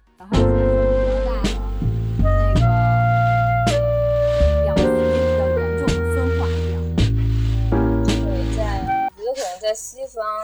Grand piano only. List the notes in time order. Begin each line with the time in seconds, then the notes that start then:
0.32 A#3 C4 F4
0.37 A4
4.76 A#3 D4 F#4
4.80 G4
7.72 A#3 C#4 E4 G4